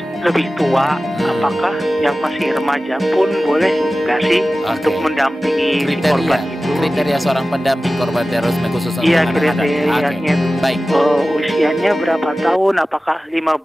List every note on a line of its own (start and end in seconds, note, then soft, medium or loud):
0.00 0.14 F3 medium
0.00 0.15 G#3 medium
0.00 0.14 D#4 medium
0.00 0.12 F4 medium
0.14 0.27 G#3 soft
0.14 0.29 D#4 soft
0.14 0.29 F4 soft
0.28 0.44 F3 medium
0.28 0.44 G#3 medium
0.28 0.43 D#4 medium
0.28 0.42 F4 medium
0.43 0.58 G#3 soft
0.43 0.58 D#4 soft
0.43 0.59 F4 soft
0.58 0.89 C#3 medium
0.58 0.87 F3 medium
0.58 0.88 G#3 medium
0.58 0.88 D#4 medium
0.58 0.90 F4 medium
0.88 1.05 F3 medium
0.88 1.04 G#3 medium
0.88 1.03 D#4 medium
0.88 1.02 F4 medium
1.03 1.17 G#3 soft
1.03 1.18 D#4 soft
1.03 1.19 F4 medium
1.18 1.48 G#3 medium
1.18 1.49 C4 medium
1.18 1.50 D#4 medium
1.18 1.50 A#4 medium
1.49 1.79 G#3 medium
1.49 1.79 C4 medium
1.49 1.80 D#4 medium
1.49 1.80 A#4 medium
1.80 2.07 G#3 medium
1.80 2.09 C4 medium
1.80 2.10 D#4 medium
1.80 2.11 A#4 medium
2.09 2.25 G#3 medium
2.09 2.26 C4 medium
2.09 2.24 D#4 medium
2.09 2.23 A#4 medium
2.24 2.39 C4 soft
2.24 2.39 D#4 soft
2.24 2.40 A#4 medium
2.39 2.55 G#3 medium
2.39 2.56 C4 medium
2.39 2.55 D#4 medium
2.39 2.54 A#4 medium
2.55 2.99 C4 soft
2.55 3.00 D#4 soft
2.55 3.01 A#4 medium
3.00 3.30 G#3 medium
3.00 3.31 C4 medium
3.00 3.32 D#4 medium
3.00 3.32 A#4 medium
3.31 3.47 G#3 medium
3.31 3.47 C4 medium
3.31 3.46 D#4 medium
3.31 3.45 A#4 medium
3.46 3.60 C4 soft
3.46 3.61 D#4 soft
3.46 3.61 A#4 medium
3.60 3.89 G#3 medium
3.60 3.90 C4 medium
3.60 3.91 D#4 medium
3.60 3.91 A#4 medium
3.90 4.20 G#3 medium
3.90 4.22 C4 medium
3.90 4.22 D#4 medium
3.90 4.23 A#4 medium
4.22 4.51 G#3 medium
4.22 4.52 C4 medium
4.22 4.53 D#4 medium
4.22 4.54 A#4 medium
4.52 4.68 G#3 medium
4.52 4.68 C4 medium
4.52 4.67 D#4 medium
4.52 4.66 A#4 medium
4.67 4.83 C4 soft
4.67 4.83 D#4 medium
4.67 4.83 A#4 medium
4.83 4.98 G#3 medium
4.83 4.99 C4 medium
4.83 4.98 D#4 medium
4.83 4.96 A#4 medium
4.97 5.42 C4 soft
4.97 5.43 D#4 soft
4.97 5.43 A#4 medium
5.42 5.72 G#3 medium
5.42 5.73 C4 medium
5.42 5.74 D#4 medium
5.42 5.74 A#4 medium
5.72 5.88 F3 medium
5.72 5.87 G#3 medium
5.72 5.87 C4 medium
5.72 5.86 G#4 medium
5.87 6.02 F3 soft
5.87 6.02 G#3 medium
5.87 6.03 C4 medium
5.87 6.03 G#4 medium
6.02 6.33 F2 medium
6.02 6.34 C3 medium
6.02 6.30 F3 medium
6.02 6.31 G#3 medium
6.02 6.33 C4 medium
6.02 6.33 G#4 medium
6.32 6.62 F3 medium
6.32 6.62 G#3 medium
6.32 6.62 C4 medium
6.32 6.63 G#4 medium
6.62 6.93 F2 medium
6.62 6.94 C3 medium
6.62 6.90 F3 medium
6.62 6.92 G#3 medium
6.62 6.93 C4 medium
6.62 6.93 G#4 medium
6.91 7.08 F3 medium
6.91 7.08 G#3 medium
6.91 7.07 C4 medium
6.91 7.06 G#4 medium
7.07 7.21 F3 soft
7.07 7.22 G#3 soft
7.07 7.23 C4 medium
7.07 7.23 G#4 medium
7.22 7.39 F3 medium
7.22 7.39 G#3 medium
7.22 7.37 C4 medium
7.22 7.37 G#4 medium
7.38 7.83 F3 soft
7.38 7.83 G#3 soft
7.38 7.83 C4 soft
7.38 7.84 G#4 medium
7.83 8.14 F2 medium
7.83 8.15 C3 medium
7.83 8.12 F3 medium
7.83 8.13 G#3 loud
7.83 8.14 C4 medium
7.83 8.15 G#4 medium
8.13 8.29 F3 medium
8.13 8.30 G#3 medium
8.13 8.28 C4 medium
8.13 8.27 G#4 medium
8.29 8.42 F3 soft
8.29 8.42 G#3 soft
8.29 8.42 C4 medium
8.29 8.43 G#4 medium
8.42 8.74 F2 medium
8.42 8.74 C3 medium
8.42 8.72 F3 medium
8.42 8.73 G#3 medium
8.42 8.74 C4 medium
8.42 8.75 G#4 medium
8.73 9.05 F3 medium
8.73 9.05 G#3 medium
8.73 9.06 C4 medium
8.73 9.06 G#4 medium
9.05 9.36 F2 medium
9.05 9.36 C3 medium
9.05 9.33 F3 medium
9.05 9.35 G#3 medium
9.05 9.35 C4 medium
9.05 9.36 G#4 medium
9.34 9.50 F3 medium
9.34 9.50 G#3 medium
9.34 9.50 C4 medium
9.34 9.49 G#4 medium
9.50 9.65 F3 soft
9.50 9.67 G#3 medium
9.50 9.66 C4 medium
9.50 9.66 G#4 medium
9.67 9.82 F3 medium
9.67 9.81 G#3 medium
9.67 9.81 C4 medium
9.67 9.79 G#4 medium
9.80 10.26 F3 soft
9.80 10.27 G#3 soft
9.80 10.27 C4 medium
9.80 10.26 G#4 medium
10.27 10.57 F2 medium
10.27 10.57 C3 medium
10.27 10.55 F3 medium
10.27 10.56 G#3 medium
10.27 10.57 C4 loud
10.27 10.58 G#4 medium
10.56 10.72 F3 medium
10.56 10.72 G#3 medium
10.56 10.72 C4 medium
10.56 10.71 G#4 medium
10.72 10.87 F3 soft
10.72 10.86 G#3 medium
10.72 10.87 C4 medium
10.72 10.87 G#4 medium
10.87 11.16 G#3 medium
10.87 11.18 C4 loud
10.87 11.18 D#4 medium
10.87 11.18 A#4 medium
11.17 11.47 G#3 medium
11.17 11.47 C4 medium
11.17 11.48 D#4 medium
11.17 11.49 A#4 medium
11.48 11.76 G#3 medium
11.48 11.77 C4 medium
11.48 11.78 D#4 medium
11.48 11.78 A#4 medium
11.77 11.92 G#3 medium
11.77 11.93 C4 medium
11.77 11.92 D#4 medium
11.77 11.90 A#4 medium
11.91 12.37 C4 soft
11.91 12.37 D#4 medium
11.91 12.37 A#4 medium
12.37 12.56 G#3 medium
12.37 12.56 C4 medium
12.37 12.56 D#4 medium
12.37 12.56 A#4 medium